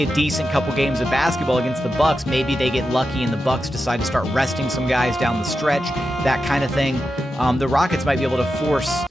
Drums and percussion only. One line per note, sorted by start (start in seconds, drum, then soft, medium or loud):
0.03 kick medium
0.03 closed hi-hat medium
0.03 low conga medium
0.03 shekere medium
0.17 kick medium
0.17 high conga medium
0.28 snare medium
0.28 closed hi-hat soft
0.28 high conga medium
0.28 shekere medium
0.45 snare soft
0.45 closed hi-hat soft
0.45 shekere soft
0.55 closed hi-hat medium
0.55 shekere medium
0.67 snare medium
0.67 low conga medium
0.67 shekere medium
0.76 closed hi-hat medium
0.76 high conga medium
0.81 shekere soft
0.95 shekere medium
1.04 closed hi-hat medium
1.04 shekere medium
1.17 kick medium
1.27 snare medium
1.27 closed hi-hat medium
1.27 high conga medium
1.41 snare medium
1.41 closed hi-hat medium
1.41 shekere soft
1.52 closed hi-hat medium
1.52 high conga medium
1.52 shekere medium
1.77 closed hi-hat medium
1.77 high conga medium
1.77 shekere soft
1.92 shekere medium
2.01 kick medium
2.01 closed hi-hat medium
2.01 low conga medium
2.01 shekere medium
2.15 kick medium
2.26 snare medium
2.26 closed hi-hat medium
2.26 high conga medium
2.26 shekere medium
2.40 shekere soft
2.50 closed hi-hat medium
2.50 shekere medium
2.64 snare medium
2.64 low conga medium
2.64 shekere medium
2.76 kick medium
2.76 open hi-hat medium
2.76 high conga medium
2.76 shekere soft
2.91 shekere medium
3.01 closed hi-hat medium
3.01 shekere medium
3.14 kick medium
3.14 high conga medium
3.26 snare medium
3.26 closed hi-hat medium
3.26 high conga medium
3.39 snare medium
3.39 closed hi-hat medium
3.39 shekere soft
3.50 kick medium
3.50 closed hi-hat medium
3.50 high conga medium
3.50 shekere medium
3.75 snare soft
3.75 closed hi-hat medium
3.75 shekere soft
3.88 shekere medium
3.99 kick medium
3.99 snare soft
3.99 closed hi-hat medium
3.99 low conga medium
3.99 shekere medium
4.12 kick medium
4.12 snare soft
4.12 high conga medium
4.24 snare medium
4.24 closed hi-hat soft
4.24 high conga medium
4.24 shekere medium
4.36 snare soft
4.36 closed hi-hat medium
4.36 shekere soft
4.48 closed hi-hat medium
4.48 shekere medium
4.61 snare medium
4.61 low conga medium
4.61 shekere medium
4.73 closed hi-hat soft
4.73 high conga medium
4.73 shekere soft
4.87 low conga medium
4.87 shekere medium
4.97 closed hi-hat medium
4.97 shekere medium
5.10 kick medium
5.20 snare medium
5.20 closed hi-hat soft
5.20 high conga medium
5.33 snare medium
5.33 closed hi-hat soft
5.33 shekere soft
5.44 closed hi-hat medium
5.44 high conga medium
5.44 shekere medium
5.69 closed hi-hat medium
5.69 high conga medium
5.69 shekere soft
5.85 shekere medium
5.94 kick medium
5.94 closed hi-hat medium
5.94 low conga medium
5.94 shekere medium
6.08 kick medium
6.08 high conga medium
6.18 snare medium
6.18 closed hi-hat soft
6.18 high conga medium
6.18 shekere medium
6.35 shekere soft
6.43 closed hi-hat medium
6.43 shekere medium
6.56 snare medium
6.56 low conga medium
6.56 shekere medium
6.68 kick medium
6.68 open hi-hat medium
6.68 high conga medium
6.68 shekere soft
6.83 low conga medium
6.83 shekere medium
6.94 closed hi-hat medium
6.94 shekere medium
7.06 kick medium
7.18 snare medium
7.18 closed hi-hat medium
7.18 high conga medium
7.32 snare medium
7.32 closed hi-hat medium
7.32 shekere soft
7.42 kick medium
7.42 closed hi-hat medium
7.42 high conga medium
7.42 shekere medium
7.67 snare soft
7.67 closed hi-hat medium
7.67 high conga medium
7.67 shekere soft
7.81 shekere medium
7.91 kick medium
7.91 closed hi-hat medium
7.91 low conga medium
7.91 shekere medium
8.04 kick medium
8.04 high conga medium
8.14 snare medium
8.14 closed hi-hat medium
8.14 high conga medium
8.14 shekere medium
8.29 closed hi-hat medium
8.29 shekere soft
8.40 closed hi-hat medium
8.40 shekere medium
8.54 snare medium
8.54 low conga medium
8.54 shekere medium
8.64 closed hi-hat medium
8.64 high conga medium
8.64 shekere soft
8.79 shekere medium
8.88 closed hi-hat medium
8.88 shekere medium
9.03 kick medium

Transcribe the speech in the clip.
a decent couple games of basketball against the Bucks, maybe they get lucky and the Bucks decide to start resting some guys down the stretch, that kind of thing. Um, the Rockets might be able to force